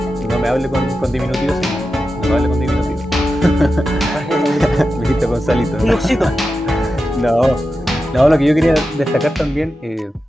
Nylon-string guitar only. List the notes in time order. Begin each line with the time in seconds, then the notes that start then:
1.19 A4 C#5
1.34 F#4 A4
1.49 F#4
1.64 C#4 E4
1.79 A3 C#4
5.80 C#4 E4
6.09 F#4
6.24 C#4 E4